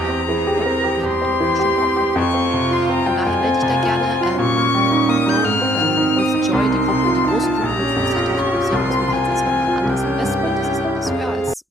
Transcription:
0.00 1.01 E2 medium
0.00 0.26 G4 medium
0.00 1.06 A#5 medium
0.08 0.39 C4 soft
0.27 0.58 E3 soft
0.27 0.64 G#4 medium
0.47 0.76 G4 soft
0.63 0.95 C4 soft
0.63 1.01 A#4 medium
0.84 1.14 G4 soft
1.01 2.14 E2 soft
1.01 2.18 G4 medium
1.01 2.17 C6 medium
1.22 1.53 C4 soft
1.40 1.72 E3 soft
1.59 1.90 G4 soft
1.78 2.09 C4 soft
1.96 2.16 G4 soft
2.16 3.25 F2 medium
2.16 3.25 F4 medium
2.16 2.74 C#6 medium
2.34 2.64 C4 soft
2.54 2.83 C3 soft
2.71 3.01 F4 soft
2.71 2.90 C6 medium
2.89 3.19 C4 soft
2.89 3.08 A#5 medium
3.06 3.36 F4 soft
3.06 3.27 G5 medium
3.25 4.33 F2 soft
3.25 4.37 F4 medium
3.25 4.24 G#5 medium
3.44 3.74 C4 soft
3.62 3.92 C3 soft
3.83 4.12 F4 soft
4.00 4.30 C4 soft
4.21 4.38 F4 soft
4.21 4.39 C6 medium
4.36 5.41 A#2 medium
4.36 5.45 C#4 medium
4.40 5.11 C#6 medium
4.56 4.84 A#3 soft
4.74 5.02 G3 soft
4.91 5.19 D#4 soft
5.09 5.37 A#3 soft
5.09 5.30 D#6 medium
5.26 5.44 D#4 soft
5.26 5.46 G6 medium
5.43 6.49 G#2 soft
5.43 7.64 C4 medium
5.43 6.20 F6 medium
5.62 5.91 C4 soft
5.81 6.10 D#3 soft
5.97 6.27 D#4 soft
6.16 6.45 C4 soft
6.16 6.53 D#6 medium
6.34 6.52 D#4 soft
6.53 7.58 C2 medium
6.53 7.30 C6 medium
6.71 6.99 D#4 soft
6.88 7.17 C3 soft
7.05 7.35 F4 soft
7.24 7.54 D#4 soft
7.24 7.67 A5 medium
7.43 7.61 F4 soft
7.62 8.69 A#1 medium
7.62 8.76 G4 medium
7.62 8.40 A#5 medium
7.79 8.09 C#4 soft
7.96 8.27 F2 soft
8.16 8.46 F4 soft
8.34 8.64 C#4 soft
8.39 8.78 C#6 medium
8.53 8.72 F4 soft
8.72 9.83 C2 medium
8.72 9.87 F4 medium
8.77 9.14 C6 medium
8.90 9.21 C4 soft
9.08 9.39 C3 soft
9.12 9.91 G#5 medium
9.27 9.59 F4 soft
9.46 9.78 C4 soft
9.67 9.86 F4 soft
9.85 11.02 C2 soft
9.85 11.05 G4 medium
9.89 11.08 G5 medium
10.04 10.36 C#4 soft
10.23 10.56 G2 soft
10.43 10.76 E4 soft
10.64 10.98 C#4 soft
10.84 11.06 E4 soft
11.06 11.54 F2 soft
11.06 11.54 G#4 soft
11.06 11.54 F5 soft
11.26 11.54 C4 soft
11.47 11.54 C3 soft

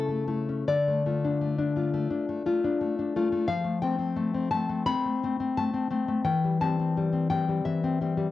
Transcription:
0.00 0.64 C#3 medium
0.00 0.48 C#4 medium
0.00 0.27 E4 medium
0.00 0.65 A4 medium
0.09 0.26 A3 medium
0.28 0.64 A3 medium
0.28 0.64 E4 medium
0.49 0.68 C#4 medium
0.68 2.07 D3 medium
0.68 3.43 D5 loud
0.88 1.05 A3 soft
1.06 1.40 A3 soft
1.06 1.76 F4 medium
1.25 1.57 D4 medium
1.41 1.75 A3 medium
1.58 2.09 D4 medium
1.76 1.93 A3 medium
1.76 2.45 F4 medium
1.94 2.28 A3 medium
2.10 2.63 D4 medium
2.29 2.45 A3 medium
2.46 2.80 A3 medium
2.46 3.15 F4 medium
2.64 2.98 D4 medium
2.81 3.15 A3 medium
2.99 3.48 D4 medium
3.16 3.31 A3 medium
3.16 3.45 F4 medium
3.32 3.48 A3 medium
3.48 4.85 F3 medium
3.48 3.80 F5 loud
3.64 3.81 A3 medium
3.82 4.15 A3 soft
3.82 3.97 C4 medium
3.82 4.50 G5 medium
3.99 4.33 C4 medium
4.16 4.51 A3 medium
4.34 4.51 C4 medium
4.51 4.68 A3 medium
4.51 4.85 C4 medium
4.51 4.86 A5 loud
4.69 5.04 A3 medium
4.86 5.23 C4 medium
4.86 5.54 B5 loud
5.06 5.22 A3 medium
5.23 5.56 A3 medium
5.23 5.39 C4 medium
5.40 5.73 C4 medium
5.57 5.89 A3 medium
5.57 6.23 A5 loud
5.74 5.90 C4 medium
5.91 6.07 A3 medium
5.91 6.22 C4 medium
6.08 6.24 A3 medium
6.25 7.60 E3 medium
6.25 6.59 G5 loud
6.44 6.60 G3 medium
6.61 6.96 G3 medium
6.61 6.78 C4 medium
6.61 7.28 A5 loud
6.79 7.12 C4 medium
6.97 7.30 G3 medium
7.13 7.30 C4 medium
7.30 7.48 G3 medium
7.30 7.82 C4 medium
7.30 7.63 G5 loud
7.49 8.00 G3 medium
7.65 8.31 E3 medium
7.65 8.31 E5 loud
7.84 8.01 C4 medium
8.01 8.16 G3 medium
8.01 8.31 C4 medium
8.17 8.31 G3 medium

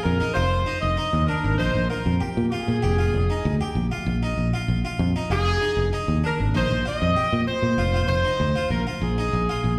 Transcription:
0.00 0.13 F4 medium
0.00 0.33 A#4 loud
0.05 0.19 F2 loud
0.20 0.32 D#4 medium
0.20 muted fingered electric bass stroke soft
0.34 0.63 F1 loud
0.34 0.58 F4 loud
0.34 0.78 C5 loud
0.66 0.90 D#4 medium
0.81 0.96 F1 medium
0.81 1.24 D#5 loud
0.97 1.21 D#4 medium
1.13 1.26 D#2 medium
1.27 1.52 D4 medium
1.27 1.56 A#4 medium
1.44 1.57 G#1 medium
1.58 1.73 A#1 loud
1.58 1.83 D#4 medium
1.58 1.87 C5 loud
1.75 1.89 A#1 medium
1.89 2.13 F4 medium
1.89 2.22 A#4 medium
2.06 2.19 F2 medium
2.21 2.44 G4 medium
2.21 muted fingered electric bass stroke soft
2.37 2.50 A#2 loud
2.50 2.75 F4 medium
2.50 3.71 G#4 medium
2.68 2.81 A#2 medium
2.82 3.10 F1 loud
2.82 2.95 G4 loud
2.99 3.22 F4 medium
3.14 3.28 F1 loud
3.30 3.53 D#4 medium
3.45 3.59 D2 loud
3.61 3.84 G4 medium
3.61 muted fingered electric bass stroke soft
3.75 3.89 A#1 loud
3.92 4.15 F4 medium
4.06 4.34 A#1 loud
4.23 4.46 D#4 medium
4.37 4.52 A#1 loud
4.54 4.77 F4 medium
4.68 4.82 A#1 loud
4.85 5.08 F4 medium
4.99 5.13 F2 loud
5.16 5.27 D#4 medium
5.16 muted fingered electric bass stroke soft
5.30 5.57 F1 loud
5.30 5.54 F4 loud
5.30 5.89 G#4 loud
5.61 5.85 D#4 medium
5.77 5.90 F1 loud
5.93 6.16 D#4 medium
6.08 6.21 D#2 medium
6.24 6.47 D4 medium
6.24 6.39 A#4 loud
6.40 6.53 G#1 medium
6.54 6.68 A#1 loud
6.54 6.77 D#4 loud
6.54 6.84 C5 loud
6.71 6.84 A#1 medium
6.85 7.08 F4 medium
6.85 7.44 D#5 loud
7.02 7.15 F2 medium
7.16 7.39 G4 medium
7.16 muted fingered electric bass stroke soft
7.33 7.45 A#2 medium
7.47 8.05 C5 loud
7.62 7.76 A#2 medium
7.78 8.05 F1 loud
7.78 7.90 F4 loud
7.94 8.17 F4 medium
8.07 8.22 F1 loud
8.07 8.66 C5 loud
8.25 8.48 D#4 medium
8.40 8.54 D2 loud
8.56 8.79 F4 medium
8.56 muted fingered electric bass stroke soft
8.70 8.84 A#1 medium
8.70 8.85 A#4 medium
8.87 9.10 F4 medium
9.02 9.29 A#1 loud
9.02 9.78 G#4 medium
9.18 9.41 D#4 medium
9.33 9.47 A#1 medium
9.49 9.72 F4 medium
9.64 9.78 A#1 medium

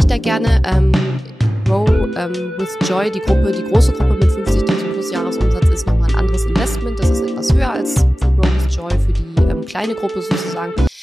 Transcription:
0.00 0.15 G1 medium
0.00 0.18 A#3 medium
0.00 0.19 D4 medium
0.00 0.19 E4 medium
0.00 0.19 G4 medium
0.00 0.19 C5 medium
0.00 kick loud
0.00 closed hi-hat medium
0.00 high tom medium
0.24 0.45 A#3 medium
0.24 0.45 D4 medium
0.24 0.45 E4 medium
0.24 0.45 G4 medium
0.24 0.45 C5 medium
0.24 closed hi-hat soft
0.24 high tom medium
0.47 0.62 C2 medium
0.47 kick medium
0.47 closed hi-hat medium
0.72 0.93 C2 medium
0.72 closed hi-hat medium
0.72 mid tom medium
0.94 snare loud
0.94 closed hi-hat medium
0.94 mid tom medium
1.19 closed hi-hat soft
1.41 closed hi-hat medium
1.41 mid tom loud
1.66 closed hi-hat medium
1.66 mid tom medium
1.87 2.03 F1 medium
1.87 2.10 A3 medium
1.87 2.11 C4 medium
1.87 2.11 E4 medium
1.87 2.11 G4 medium
1.87 2.55 B4 loud
1.87 2.11 B4 loud
1.87 kick loud
1.87 closed hi-hat medium
2.13 closed hi-hat soft
2.34 closed hi-hat medium
2.59 3.27 A4 medium
2.59 closed hi-hat medium
2.81 snare loud
2.81 closed hi-hat medium
3.06 closed hi-hat soft
3.27 3.43 C2 medium
3.27 4.40 A3 medium
3.27 4.41 D4 medium
3.27 4.41 E4 medium
3.27 4.41 G4 medium
3.27 3.76 C5 loud
3.27 4.42 C5 medium
3.27 closed hi-hat medium
3.53 closed hi-hat medium
3.75 3.90 C2 loud
3.75 4.46 A4 loud
3.75 kick loud
3.75 closed hi-hat medium
4.00 4.14 C2 loud
4.00 closed hi-hat soft
4.22 kick loud
4.22 closed hi-hat medium
4.46 4.60 G1 medium
4.46 5.12 A3 medium
4.46 5.12 D4 medium
4.46 5.13 E4 medium
4.46 5.11 G4 medium
4.46 5.13 G4 medium
4.46 5.13 C5 medium
4.46 closed hi-hat medium
4.69 snare loud
4.69 closed hi-hat medium
4.94 closed hi-hat soft
5.15 5.38 A3 medium
5.15 5.38 C4 medium
5.15 5.39 E4 medium
5.15 5.39 G4 medium
5.15 5.61 A4 medium
5.15 5.39 B4 medium
5.15 closed hi-hat medium
5.40 5.54 A1 medium
5.40 closed hi-hat medium
5.62 5.82 A1 soft
5.62 5.75 A4 medium
5.62 kick loud
5.62 closed hi-hat medium
5.87 7.04 A1 loud
5.87 closed hi-hat soft
6.09 7.93 G4 medium
6.09 closed hi-hat medium
6.34 closed hi-hat soft
6.56 snare loud
6.56 closed hi-hat medium
6.81 closed hi-hat soft
7.02 7.19 C2 medium
7.02 7.69 A#3 medium
7.02 7.69 D4 medium
7.02 7.69 E4 medium
7.02 7.69 G4 medium
7.02 7.69 C5 medium
7.02 kick medium
7.02 closed hi-hat loud
7.28 closed hi-hat medium
7.50 7.65 G1 medium
7.50 kick loud
7.50 closed hi-hat medium
7.74 7.95 A#3 medium
7.74 7.95 D4 medium
7.74 7.95 E4 medium
7.74 7.95 G4 medium
7.74 7.95 C5 medium
7.74 closed hi-hat soft
7.96 8.12 C2 medium
7.96 kick medium
7.96 closed hi-hat medium
8.22 8.77 C2 medium
8.22 closed hi-hat medium
8.43 snare loud
8.43 closed hi-hat medium
8.69 closed hi-hat soft
8.90 9.21 G1 medium
8.90 closed hi-hat medium
9.15 closed hi-hat medium
9.36 9.53 F1 medium
9.36 9.60 A3 medium
9.36 9.60 C4 medium
9.36 9.61 E4 medium
9.36 9.61 G4 medium
9.36 9.61 B4 loud
9.36 kick loud
9.36 closed hi-hat medium
9.63 closed hi-hat soft
9.84 10.74 A4 medium
9.84 closed hi-hat medium
10.09 closed hi-hat soft
10.31 snare loud
10.31 closed hi-hat medium
10.56 closed hi-hat soft
10.76 10.87 C2 medium
10.76 10.87 A3 medium
10.76 10.87 C4 medium
10.76 10.87 D4 medium
10.76 10.87 E4 medium
10.76 10.87 G4 medium
10.76 10.87 B4 loud
10.76 closed hi-hat medium

